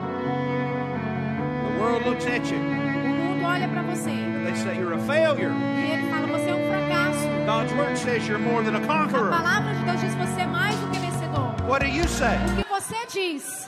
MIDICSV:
0, 0, Header, 1, 6, 480
1, 0, Start_track
1, 0, Key_signature, 2, "major"
1, 0, Tempo, 888889
1, 745, Time_signature, 6, 3, 24, 8
1, 6817, End_track
2, 0, Start_track
2, 0, Title_t, "Cello"
2, 0, Program_c, 0, 42
2, 31, Note_on_c, 0, 59, 66
2, 516, Note_on_c, 0, 57, 52
2, 524, Note_off_c, 0, 59, 0
2, 753, Note_on_c, 0, 59, 65
2, 761, Note_off_c, 0, 57, 0
2, 1229, Note_on_c, 0, 61, 77
2, 1237, Note_off_c, 0, 59, 0
2, 1950, Note_on_c, 0, 57, 66
2, 1958, Note_off_c, 0, 61, 0
2, 2184, Note_off_c, 0, 57, 0
2, 2187, Note_on_c, 0, 57, 71
2, 2702, Note_off_c, 0, 57, 0
2, 2911, Note_on_c, 0, 61, 83
2, 3392, Note_on_c, 0, 62, 82
2, 3400, Note_off_c, 0, 61, 0
2, 4103, Note_on_c, 0, 59, 83
2, 4111, Note_off_c, 0, 62, 0
2, 4341, Note_on_c, 0, 57, 75
2, 4349, Note_off_c, 0, 59, 0
2, 4822, Note_on_c, 0, 55, 60
2, 4830, Note_off_c, 0, 57, 0
2, 5065, Note_on_c, 0, 57, 66
2, 5073, Note_off_c, 0, 55, 0
2, 5781, Note_off_c, 0, 57, 0
2, 6518, Note_on_c, 0, 55, 68
2, 6817, Note_off_c, 0, 55, 0
2, 6817, End_track
3, 0, Start_track
3, 0, Title_t, "String section"
3, 0, Program_c, 1, 48
3, 0, Note_on_c, 1, 49, 55
3, 0, Note_on_c, 1, 54, 51
3, 0, Note_on_c, 1, 57, 48
3, 0, Note_on_c, 1, 66, 62
3, 727, Note_off_c, 1, 66, 0
3, 728, Note_off_c, 1, 49, 0
3, 729, Note_off_c, 1, 54, 0
3, 745, Note_on_c, 1, 64, 61
3, 747, Note_on_c, 1, 50, 48
3, 749, Note_on_c, 1, 52, 49
3, 2170, Note_off_c, 1, 64, 0
3, 2171, Note_off_c, 1, 50, 0
3, 2191, Note_on_c, 1, 73, 60
3, 2192, Note_on_c, 1, 47, 53
3, 3594, Note_off_c, 1, 57, 0
3, 3596, Note_off_c, 1, 52, 0
3, 3605, Note_off_c, 1, 47, 0
3, 3605, Note_off_c, 1, 73, 0
3, 3613, Note_on_c, 1, 57, 57
3, 3615, Note_on_c, 1, 52, 49
3, 3617, Note_on_c, 1, 64, 65
3, 3620, Note_on_c, 1, 50, 58
3, 5036, Note_off_c, 1, 52, 0
3, 5037, Note_off_c, 1, 64, 0
3, 5039, Note_off_c, 1, 50, 0
3, 5047, Note_on_c, 1, 66, 64
3, 5048, Note_on_c, 1, 49, 55
3, 5049, Note_on_c, 1, 54, 51
3, 6478, Note_off_c, 1, 57, 0
3, 6484, Note_off_c, 1, 66, 0
3, 6485, Note_off_c, 1, 49, 0
3, 6485, Note_off_c, 1, 54, 0
3, 6503, Note_on_c, 1, 77, 52
3, 6504, Note_on_c, 1, 65, 59
3, 6506, Note_on_c, 1, 82, 58
3, 6817, Note_off_c, 1, 65, 0
3, 6817, Note_off_c, 1, 77, 0
3, 6817, Note_off_c, 1, 82, 0
3, 6817, End_track
4, 0, Start_track
4, 0, Title_t, "Upright piano"
4, 0, Program_c, 2, 0
4, 0, Control_c, 2, 64, 127
4, 0, Note_on_c, 2, 42, 45
4, 0, Note_on_c, 2, 49, 40
4, 14, Note_off_c, 2, 42, 0
4, 14, Note_on_c, 2, 42, 47
4, 133, Note_off_c, 2, 49, 0
4, 141, Note_on_c, 2, 49, 37
4, 254, Note_off_c, 2, 42, 0
4, 262, Note_on_c, 2, 42, 39
4, 370, Note_off_c, 2, 49, 0
4, 378, Note_on_c, 2, 49, 38
4, 494, Note_off_c, 2, 42, 0
4, 502, Note_on_c, 2, 42, 41
4, 616, Note_off_c, 2, 49, 0
4, 624, Note_on_c, 2, 49, 37
4, 737, Note_off_c, 2, 42, 0
4, 741, Note_off_c, 2, 49, 0
4, 741, Note_on_c, 2, 38, 48
4, 751, Control_c, 2, 64, 0
4, 842, Control_c, 2, 64, 127
4, 863, Note_on_c, 2, 45, 34
4, 987, Note_on_c, 2, 50, 40
4, 1103, Note_on_c, 2, 52, 42
4, 1218, Note_off_c, 2, 50, 0
4, 1227, Note_on_c, 2, 50, 38
4, 1340, Note_off_c, 2, 52, 0
4, 1348, Note_on_c, 2, 52, 41
4, 1458, Note_off_c, 2, 45, 0
4, 1466, Note_on_c, 2, 45, 45
4, 1578, Note_off_c, 2, 52, 0
4, 1586, Note_on_c, 2, 52, 37
4, 1699, Note_off_c, 2, 50, 0
4, 1707, Note_on_c, 2, 50, 44
4, 1816, Note_off_c, 2, 52, 0
4, 1824, Note_on_c, 2, 52, 41
4, 1941, Note_off_c, 2, 50, 0
4, 1949, Note_on_c, 2, 50, 43
4, 2059, Note_off_c, 2, 52, 0
4, 2067, Note_on_c, 2, 52, 42
4, 2161, Note_off_c, 2, 38, 0
4, 2163, Note_off_c, 2, 45, 0
4, 2179, Note_off_c, 2, 50, 0
4, 2181, Note_on_c, 2, 45, 51
4, 2182, Note_off_c, 2, 52, 0
4, 2192, Control_c, 2, 64, 0
4, 2287, Control_c, 2, 64, 127
4, 2299, Note_on_c, 2, 52, 40
4, 2415, Note_off_c, 2, 45, 0
4, 2423, Note_on_c, 2, 45, 44
4, 2534, Note_off_c, 2, 52, 0
4, 2542, Note_on_c, 2, 52, 46
4, 2657, Note_off_c, 2, 45, 0
4, 2665, Note_on_c, 2, 45, 46
4, 2775, Note_off_c, 2, 52, 0
4, 2784, Note_on_c, 2, 52, 46
4, 2891, Note_off_c, 2, 45, 0
4, 2899, Note_on_c, 2, 45, 48
4, 3009, Note_off_c, 2, 52, 0
4, 3017, Note_on_c, 2, 52, 38
4, 3128, Note_off_c, 2, 45, 0
4, 3136, Note_on_c, 2, 45, 44
4, 3246, Note_off_c, 2, 52, 0
4, 3254, Note_on_c, 2, 52, 45
4, 3367, Note_off_c, 2, 45, 0
4, 3375, Note_on_c, 2, 45, 46
4, 3489, Note_off_c, 2, 52, 0
4, 3497, Note_on_c, 2, 52, 46
4, 3608, Note_off_c, 2, 45, 0
4, 3610, Note_on_c, 2, 38, 57
4, 3612, Note_off_c, 2, 52, 0
4, 3623, Control_c, 2, 64, 0
4, 3727, Control_c, 2, 64, 127
4, 3733, Note_on_c, 2, 45, 43
4, 3848, Note_on_c, 2, 50, 43
4, 3964, Note_on_c, 2, 52, 44
4, 4078, Note_off_c, 2, 50, 0
4, 4086, Note_on_c, 2, 50, 45
4, 4196, Note_off_c, 2, 52, 0
4, 4204, Note_on_c, 2, 52, 46
4, 4320, Note_off_c, 2, 45, 0
4, 4328, Note_on_c, 2, 45, 51
4, 4436, Note_off_c, 2, 52, 0
4, 4444, Note_on_c, 2, 52, 36
4, 4558, Note_off_c, 2, 50, 0
4, 4566, Note_on_c, 2, 50, 43
4, 4686, Note_off_c, 2, 52, 0
4, 4694, Note_on_c, 2, 52, 44
4, 4805, Note_off_c, 2, 50, 0
4, 4813, Note_on_c, 2, 50, 45
4, 4925, Note_off_c, 2, 52, 0
4, 4933, Note_on_c, 2, 52, 40
4, 5026, Note_off_c, 2, 38, 0
4, 5027, Note_off_c, 2, 45, 0
4, 5044, Note_off_c, 2, 50, 0
4, 5048, Note_off_c, 2, 52, 0
4, 5052, Note_on_c, 2, 42, 50
4, 5058, Control_c, 2, 64, 0
4, 5165, Control_c, 2, 64, 127
4, 5176, Note_on_c, 2, 49, 40
4, 5286, Note_off_c, 2, 42, 0
4, 5294, Note_on_c, 2, 42, 44
4, 5402, Note_off_c, 2, 49, 0
4, 5410, Note_on_c, 2, 49, 41
4, 5520, Note_off_c, 2, 42, 0
4, 5528, Note_on_c, 2, 42, 44
4, 5641, Note_off_c, 2, 49, 0
4, 5649, Note_on_c, 2, 49, 44
4, 5763, Note_off_c, 2, 42, 0
4, 5771, Note_on_c, 2, 42, 51
4, 5880, Note_off_c, 2, 49, 0
4, 5888, Note_on_c, 2, 49, 37
4, 5998, Note_off_c, 2, 42, 0
4, 6006, Note_on_c, 2, 42, 40
4, 6120, Note_off_c, 2, 49, 0
4, 6129, Note_on_c, 2, 49, 39
4, 6244, Note_off_c, 2, 42, 0
4, 6252, Note_on_c, 2, 42, 39
4, 6362, Note_off_c, 2, 49, 0
4, 6370, Note_on_c, 2, 49, 39
4, 6490, Note_off_c, 2, 42, 0
4, 6490, Note_on_c, 2, 46, 53
4, 6492, Note_off_c, 2, 49, 0
4, 6508, Control_c, 2, 64, 0
4, 6590, Control_c, 2, 64, 127
4, 6735, Note_on_c, 2, 65, 45
4, 6817, Note_off_c, 2, 46, 0
4, 6817, Note_off_c, 2, 65, 0
4, 6817, End_track
5, 0, Start_track
5, 0, Title_t, "Analog synth bass"
5, 0, Program_c, 3, 38
5, 6495, Note_on_c, 3, 34, 95
5, 6817, Note_off_c, 3, 34, 0
5, 6817, End_track
6, 0, Start_track
6, 0, Title_t, "Drums"
6, 5779, Note_on_c, 9, 38, 38
6, 5833, Note_off_c, 9, 38, 0
6, 5900, Note_on_c, 9, 38, 42
6, 5954, Note_off_c, 9, 38, 0
6, 6015, Note_on_c, 9, 48, 58
6, 6069, Note_off_c, 9, 48, 0
6, 6134, Note_on_c, 9, 47, 54
6, 6188, Note_off_c, 9, 47, 0
6, 6255, Note_on_c, 9, 45, 67
6, 6309, Note_off_c, 9, 45, 0
6, 6377, Note_on_c, 9, 43, 61
6, 6431, Note_off_c, 9, 43, 0
6, 6497, Note_on_c, 9, 49, 68
6, 6498, Note_on_c, 9, 36, 94
6, 6551, Note_off_c, 9, 49, 0
6, 6552, Note_off_c, 9, 36, 0
6, 6736, Note_on_c, 9, 42, 44
6, 6790, Note_off_c, 9, 42, 0
6, 6817, End_track
0, 0, End_of_file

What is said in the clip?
The world looks at you O mundo olha para você and they say, You're a failure. e ele fala: você é um fracasso. God's word says you're more than a A conqueror. palavra de Deus diz: você é mais do que vencedor. What do you say? O que você diz?